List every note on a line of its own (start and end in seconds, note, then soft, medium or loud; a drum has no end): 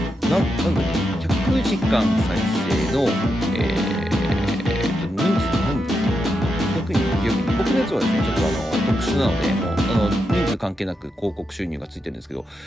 0.05 muted distorted electric guitar stroke medium
0.22 0.40 A2 loud
0.22 0.41 A3 medium
0.22 snare loud
0.22 open hi-hat medium
0.40 0.58 A#2 loud
0.40 0.58 A#3 medium
0.40 kick loud
0.58 0.73 E2 medium
0.58 snare loud
0.58 open hi-hat medium
0.76 0.93 E2 loud
0.76 0.94 E3 loud
0.76 kick loud
0.94 1.11 G2 loud
0.94 1.12 G3 loud
0.94 snare loud
0.94 open hi-hat medium
1.13 1.27 E2 medium
1.29 1.47 E2 loud
1.29 1.47 E3 loud
1.29 kick loud
1.29 snare loud
1.29 open hi-hat medium
1.47 1.64 G2 medium
1.47 1.65 G3 loud
1.47 kick loud
1.64 snare loud
1.64 open hi-hat medium
1.82 2.18 A2 loud
1.82 2.18 A3 loud
1.82 kick loud
2.01 snare medium
2.01 open hi-hat medium
2.17 2.34 E2 loud
2.17 2.35 E3 loud
2.17 kick loud
2.35 2.52 A2 medium
2.35 2.53 A3 loud
2.35 snare medium
2.35 open hi-hat medium
2.54 2.70 G2 loud
2.54 2.71 G3 loud
2.54 snare medium
2.70 2.87 E2 medium
2.70 2.88 E3 loud
2.70 kick loud
2.70 snare loud
2.70 open hi-hat medium
2.70 crash loud
2.88 3.06 G4 loud
2.88 muted distorted electric guitar stroke medium
3.05 3.23 A2 medium
3.05 3.23 A3 medium
3.05 3.24 E4 medium
3.05 snare loud
3.05 open hi-hat medium
3.22 3.41 A#2 loud
3.22 3.41 A#3 loud
3.22 3.24 C#4 medium
3.22 3.42 D4 medium
3.22 kick loud
3.41 3.56 E2 medium
3.41 3.58 B3 medium
3.41 snare loud
3.41 open hi-hat medium
3.59 3.77 E2 medium
3.59 3.77 E3 loud
3.59 3.76 G3 medium
3.59 kick loud
3.76 3.94 G2 loud
3.76 3.95 G3 loud
3.76 4.45 G#3 loud
3.76 snare loud
3.76 open hi-hat medium
3.95 4.09 E2 medium
4.11 4.29 E2 loud
4.11 4.30 E3 loud
4.11 kick loud
4.11 snare loud
4.11 open hi-hat medium
4.29 4.47 G2 medium
4.29 4.48 G3 loud
4.29 kick loud
4.47 snare loud
4.47 open hi-hat medium
4.65 4.83 A#2 loud
4.65 4.83 A#3 loud
4.65 kick loud
4.82 5.01 E2 loud
4.82 5.01 E3 loud
4.82 snare loud
4.82 open hi-hat medium
5.02 muted distorted electric guitar stroke medium
5.17 5.36 A2 loud
5.17 5.36 A3 loud
5.17 5.19 D#4 medium
5.17 5.71 E4 loud
5.17 snare loud
5.17 open hi-hat medium
5.36 5.52 E2 medium
5.36 5.53 E3 loud
5.36 kick loud
5.52 5.71 E2 medium
5.52 5.71 E3 loud
5.52 kick loud
5.52 snare loud
5.52 open hi-hat medium
5.72 5.91 B3 medium
5.72 muted distorted electric guitar stroke medium
5.88 6.06 A2 medium
5.88 6.07 G3 medium
5.88 6.07 A3 medium
5.88 snare loud
5.88 open hi-hat medium
6.06 6.24 A#2 loud
6.06 6.74 E3 medium
6.06 6.76 G#3 medium
6.06 6.24 A#3 loud
6.06 kick loud
6.24 6.39 E2 medium
6.24 snare loud
6.24 open hi-hat medium
6.42 6.59 E2 medium
6.42 6.60 E3 loud
6.42 kick loud
6.59 6.77 G2 medium
6.59 6.77 G3 loud
6.59 snare loud
6.59 open hi-hat medium
6.77 6.92 E2 medium
6.94 7.12 E2 loud
6.94 7.13 E3 loud
6.94 7.13 G4 loud
6.94 kick loud
6.94 snare loud
6.94 open hi-hat medium
7.12 7.30 G2 medium
7.12 7.31 G3 medium
7.12 7.30 D4 loud
7.12 kick loud
7.29 7.48 B3 medium
7.29 snare loud
7.29 open hi-hat medium
7.47 7.66 A#2 medium
7.47 7.66 A#3 loud
7.47 7.65 E4 medium
7.47 kick loud
7.61 7.63 F#4 medium
7.65 7.84 E2 medium
7.65 7.84 E3 loud
7.65 7.83 G4 loud
7.65 snare loud
7.65 open hi-hat medium
7.82 8.00 D4 loud
7.82 muted distorted electric guitar stroke medium
8.00 8.19 A2 loud
8.00 8.20 A3 loud
8.00 8.19 B3 loud
8.00 snare loud
8.00 open hi-hat medium
8.19 8.37 E2 medium
8.19 8.37 E3 loud
8.19 8.36 E4 medium
8.19 kick loud
8.31 8.34 F#4 medium
8.36 8.55 E2 medium
8.36 8.55 E3 loud
8.36 8.54 G4 loud
8.36 kick loud
8.36 snare loud
8.36 crash loud
8.55 8.72 D4 medium
8.55 muted distorted electric guitar stroke medium
8.71 8.90 A2 medium
8.71 8.90 A3 loud
8.71 8.89 B3 medium
8.71 snare loud
8.71 open hi-hat medium
8.87 9.08 A#2 medium
8.87 9.06 E4 medium
8.87 kick loud
8.92 9.08 A#3 loud
9.02 9.05 F#4 medium
9.07 9.22 E2 medium
9.07 9.24 G4 loud
9.07 snare loud
9.07 open hi-hat medium
9.23 9.43 E2 medium
9.23 9.43 E3 loud
9.23 9.41 D4 loud
9.23 kick loud
9.43 9.61 G2 loud
9.43 9.61 G3 loud
9.43 9.60 B3 loud
9.43 snare loud
9.43 open hi-hat medium
9.62 9.76 E2 medium
9.62 9.76 E4 medium
9.77 9.96 E2 medium
9.77 9.96 E3 loud
9.77 10.12 E4 loud
9.77 kick loud
9.77 snare loud
9.77 open hi-hat medium
9.95 10.13 G2 medium
9.95 10.14 G3 loud
9.95 kick loud
10.11 snare loud
10.11 open hi-hat medium
10.29 10.49 A#2 loud
10.29 10.49 A#3 loud
10.29 10.47 E5 loud
10.29 kick loud
10.47 10.54 E2 loud
10.47 10.54 E3 loud
10.47 10.54 D5 medium
10.47 snare loud
10.47 open hi-hat medium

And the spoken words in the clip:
なん、なんだっけね、100時間再生の、えっ、と、人数何人だったかな 800人、900人。僕のやつはですね、ちょっとあの、特殊なので、もう、あの、人数関係なく広告収入がついてるんですけど、